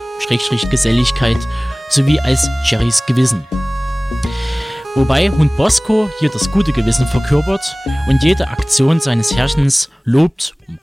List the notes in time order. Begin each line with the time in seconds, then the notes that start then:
Already playing: G#4
0.14 closed hi-hat
0.27 closed hi-hat
0.50 cross-stick, closed hi-hat
0.63 F#1 F#2 D#5, closed hi-hat
0.86 closed hi-hat
0.99 C#5, closed hi-hat
1.22 A#1 A#2, closed hi-hat
1.35 A#1 A#2, kick, cross-stick, closed hi-hat
1.58 closed hi-hat
1.71 D#5, closed hi-hat
1.95 closed hi-hat
2.07 C#2 C#3 F5, closed hi-hat
2.31 closed hi-hat
2.43 C#2 C#3, closed hi-hat
2.67 closed hi-hat
2.80 C#5, kick, cross-stick, closed hi-hat
3.03 closed hi-hat
3.16 closed hi-hat
3.39 closed hi-hat
3.52 F#1 F#2 C#5, closed hi-hat
3.75 closed hi-hat
3.88 closed hi-hat
4.11 A#1 A#2, closed hi-hat
4.24 A#1 A#2 A#4, kick, cross-stick, closed hi-hat
4.47 closed hi-hat
4.60 closed hi-hat
4.84 G#4, closed hi-hat
4.97 C#2 C#3, closed hi-hat
5.20 closed hi-hat
5.33 C#2 C#3, closed hi-hat
5.56 closed hi-hat
5.69 B4, kick, cross-stick, closed hi-hat
5.92 closed hi-hat
6.05 closed hi-hat
6.29 cross-stick, closed hi-hat
6.41 F#1 F#2 C#5, closed hi-hat
6.65 closed hi-hat
6.78 F5, closed hi-hat
7.01 A#1 A#2, closed hi-hat
7.14 A#1 A#2, kick, cross-stick, closed hi-hat
7.37 closed hi-hat
7.50 F#5, closed hi-hat
7.74 closed hi-hat
7.86 C#2 C#3 G#5, closed hi-hat
8.10 kick, closed hi-hat
8.22 C#2 C#3, closed hi-hat
8.46 closed hi-hat
8.59 G#4, kick, cross-stick, closed hi-hat
8.82 closed hi-hat
8.95 closed hi-hat
9.19 closed hi-hat
9.31 F#1 F#2 A#4, closed hi-hat
9.55 closed hi-hat